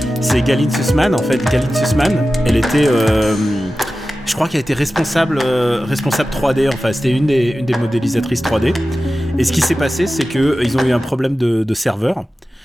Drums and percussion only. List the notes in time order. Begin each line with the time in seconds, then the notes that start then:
0.02 closed hi-hat
0.16 closed hi-hat
0.31 kick, clap, closed hi-hat
0.74 finger snap, clap, closed hi-hat
0.89 kick, closed hi-hat
1.03 closed hi-hat
1.18 closed hi-hat
1.33 finger snap, closed hi-hat
1.36 finger snap
1.40 finger snap
1.44 finger snap, kick
1.47 finger snap, clap, closed hi-hat
1.51 finger snap
1.54 finger snap
1.58 finger snap, closed hi-hat
1.76 closed hi-hat
1.84 clap
1.91 kick, closed hi-hat
2.00 closed hi-hat
2.05 finger snap, closed hi-hat
2.34 finger snap, closed hi-hat
2.49 finger snap, kick, closed hi-hat
2.63 clap, closed hi-hat
2.66 clap
2.69 clap
2.71 clap
2.73 clap
2.76 clap, closed hi-hat
2.83 closed hi-hat
2.85 closed hi-hat
2.88 closed hi-hat
2.93 closed hi-hat
2.98 finger snap, closed hi-hat
3.00 closed hi-hat
3.03 closed hi-hat
3.07 finger snap, kick, clap, closed hi-hat
3.15 finger snap
3.22 crash
3.80 clap
4.09 finger snap
4.97 clap
5.40 finger snap, clap
5.99 finger snap
6.13 clap
6.71 finger snap
7.73 clap
8.46 clap
8.75 finger snap
9.63 clap
10.21 finger snap
10.65 finger snap
10.79 clap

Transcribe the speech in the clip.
C'est Galine Sussman en fait. Galine Sussman, elle était, euh, je crois qu'elle était responsable euh, responsable 3D. Enfin, c'était une des une des modélisatrices 3D. Et ce qui s'est passé, c'est que ils ont eu un problème de, de serveur.